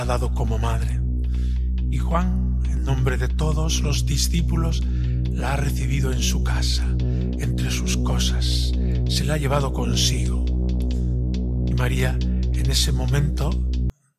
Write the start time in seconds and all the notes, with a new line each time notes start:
0.04 B1, closed hi-hat
0.26 closed hi-hat
0.37 closed hi-hat
0.47 closed hi-hat
0.91 closed hi-hat
1.24 closed hi-hat
1.34 closed hi-hat
1.56 closed hi-hat
1.78 closed hi-hat
2.00 closed hi-hat
2.11 closed hi-hat
2.21 closed hi-hat
2.65 closed hi-hat
2.98 closed hi-hat
3.08 closed hi-hat
3.30 closed hi-hat
3.52 closed hi-hat
3.73 closed hi-hat
3.85 closed hi-hat
3.95 closed hi-hat
4.39 closed hi-hat
4.72 closed hi-hat
4.82 closed hi-hat
5.04 closed hi-hat
5.26 closed hi-hat
5.47 closed hi-hat
5.59 closed hi-hat
5.69 closed hi-hat
6.13 closed hi-hat
6.46 closed hi-hat
6.56 closed hi-hat
6.78 closed hi-hat
6.99 B1, closed hi-hat
7.21 closed hi-hat
7.33 closed hi-hat
7.43 closed hi-hat
7.87 closed hi-hat
8.20 closed hi-hat
8.30 closed hi-hat
8.52 closed hi-hat
8.73 closed hi-hat
8.95 closed hi-hat
9.06 closed hi-hat
9.17 closed hi-hat
9.60 closed hi-hat
9.94 closed hi-hat
10.04 closed hi-hat
10.26 closed hi-hat
10.47 closed hi-hat
10.69 closed hi-hat
10.80 closed hi-hat
10.91 closed hi-hat
11.34 closed hi-hat
11.67 closed hi-hat
11.78 closed hi-hat
12.00 closed hi-hat
12.21 closed hi-hat
12.43 closed hi-hat
12.54 closed hi-hat
12.65 closed hi-hat
13.08 closed hi-hat
13.41 closed hi-hat
13.52 closed hi-hat
13.73 closed hi-hat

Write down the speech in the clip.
ha dado como madre. Y Juan, en nombre de todos los discípulos, la ha recibido en su casa, entre sus cosas, se la ha llevado consigo. Y María, en ese momento,